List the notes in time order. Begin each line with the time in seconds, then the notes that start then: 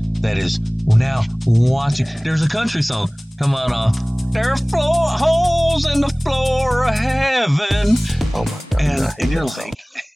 Already playing: A1
0.03 shaker
0.15 shaker
0.28 shaker
0.40 shaker
0.54 shaker
0.65 shaker
0.79 shaker
0.91 shaker
1.04 shaker
1.16 shaker
1.29 shaker
1.41 shaker
1.55 shaker
1.66 shaker
1.80 shaker
1.92 shaker
2.05 shaker
2.17 shaker
2.30 shaker
2.42 shaker
2.56 shaker
2.67 shaker
2.81 shaker
2.92 shaker
3.06 shaker
3.18 shaker
3.31 shaker
3.43 shaker
3.56 shaker
3.68 B1, shaker
3.81 shaker
3.93 shaker
4.07 shaker
4.18 shaker
4.32 shaker
4.43 shaker
4.57 shaker
4.69 shaker
4.82 shaker
4.94 shaker
5.08 shaker
5.19 shaker
5.33 shaker
5.44 E1, shaker
5.58 shaker
5.70 shaker
5.83 shaker
5.95 shaker
6.08 shaker
6.20 shaker
6.34 shaker
6.45 shaker
6.59 shaker
6.70 G1, shaker
6.84 shaker
6.96 shaker
7.09 shaker
7.71 A1, kick, closed hi-hat, crash, shaker
7.85 shaker
7.96 open hi-hat, shaker
8.09 E1, closed hi-hat, shaker
8.21 kick, snare, closed hi-hat, shaker
8.35 A1, closed hi-hat, shaker
8.46 snare, open hi-hat, shaker
8.60 closed hi-hat, shaker
8.72 muted fingered electric bass stroke, kick, closed hi-hat, shaker
8.85 E2, closed hi-hat, shaker
8.97 A1, open hi-hat, shaker
9.10 closed hi-hat, shaker
9.22 kick, snare, closed hi-hat, shaker
9.36 closed hi-hat, shaker
9.47 open hi-hat, shaker
9.61 closed hi-hat, shaker